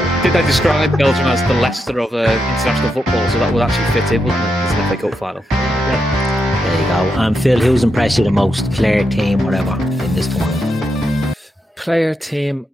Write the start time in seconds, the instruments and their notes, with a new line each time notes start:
Already playing: overdriven electric guitar F2 C3 F3 A3 C4, distorted electric guitar F3, tonewheel organ A3 C4 F4 A4, tenor saxophone A4
0.04 picked electric bass F1, distorted electric guitar A3 C4 F4
0.23 picked electric bass F1, overdriven electric guitar F2 C3, distorted electric guitar F3 A3 C4 F4, cajon slap
0.44 picked electric bass F#1, overdriven electric guitar F3, distorted electric guitar A3 C4 F4, cajon slap
0.54 cajon bass
0.64 picked electric bass G1, distorted electric guitar G2 D3 G3, cajon bass
0.86 picked electric bass G1, distorted electric guitar G2 D3
1.05 picked electric bass F2, distorted electric guitar F3 C4 F4, cajon slap
1.46 picked electric bass G1, distorted electric guitar G2 D3 G3, cajon bass
1.57 cajon slap
1.87 cajon slap
2.27 picked electric bass C2, distorted electric guitar C3 G3 C4, cajon bass
2.67 picked electric bass D2, distorted electric guitar D3 A3 D4, cajon slap
2.88 muted distorted electric guitar stroke, muted overdriven electric guitar stroke
3.07 picked electric bass F2, distorted electric guitar F3 C4 F4, cajon bass
3.28 picked electric bass G1, distorted electric guitar G2 D3 G3, cajon bass
3.49 picked electric bass G1, distorted electric guitar G2 D3, cajon slap
3.68 picked electric bass A#1, distorted electric guitar A#2 F3 A#3, cajon bass
3.88 picked electric bass G1, distorted electric guitar G2 D3 G3, cajon bass
4.06 picked electric bass G1, overdriven electric guitar G2
4.11 distorted electric guitar G2 D3
4.29 picked electric bass F2, distorted electric guitar F3 C4 F4, cajon slap
4.70 picked electric bass G1, distorted electric guitar G2 D3 G3, cajon bass
5.12 cajon slap
5.51 picked electric bass C2, distorted electric guitar C3 G3 C4, cajon bass
5.92 picked electric bass D2, distorted electric guitar D3 A3 D4, cajon slap
6.13 picked electric bass C2, distorted electric guitar C3 G3 C4, cajon bass
6.45 cajon slap
6.53 picked electric bass G1, distorted electric guitar G2 D3 G3, cajon bass
6.74 cajon slap
7.06 cajon slap
7.15 picked electric bass F1, distorted electric guitar F2 C3, cajon bass
7.35 picked electric bass C2, distorted electric guitar F2 C3
7.56 picked electric bass F1, distorted electric guitar F2 C3, cajon slap
7.76 picked electric bass F1, distorted electric guitar F2 C3, cajon bass
7.97 picked electric bass F1, distorted electric guitar F2 D3
8.16 picked electric bass F1, distorted electric guitar F2 D3, cajon bass
8.37 picked electric bass F1, distorted electric guitar F2 C3, cajon slap
8.58 picked electric bass B1, distorted electric guitar F2 C3
8.78 picked electric bass C2, distorted electric guitar C3 G3, cajon bass
8.99 picked electric bass C2, distorted electric guitar C3 G3
9.18 picked electric bass C2, distorted electric guitar C3 G3, cajon slap
9.39 picked electric bass C3, distorted electric guitar C3 G3, cajon bass
9.58 picked electric bass C2, distorted electric guitar C3 A3
9.79 picked electric bass C3, distorted electric guitar C3 A3, cajon bass
9.99 picked electric bass C2, distorted electric guitar C3 G3, cajon slap
10.19 picked electric bass C2, distorted electric guitar C3 G3
10.40 picked electric bass D2, distorted electric guitar D3 A3, lead electric guitar C5, cajon bass
10.54 lead electric guitar D5
10.61 picked electric bass A2, distorted electric guitar D3 A3
10.70 lead electric guitar C5
10.81 picked electric bass D2, distorted electric guitar D3 A3, lead electric guitar C5, cajon slap
10.95 lead electric guitar D5
11.02 picked electric bass D2, distorted electric guitar D3 A3, cajon bass
11.07 lead electric guitar C5
11.22 picked electric bass D2, distorted electric guitar D3 B3, lead electric guitar C5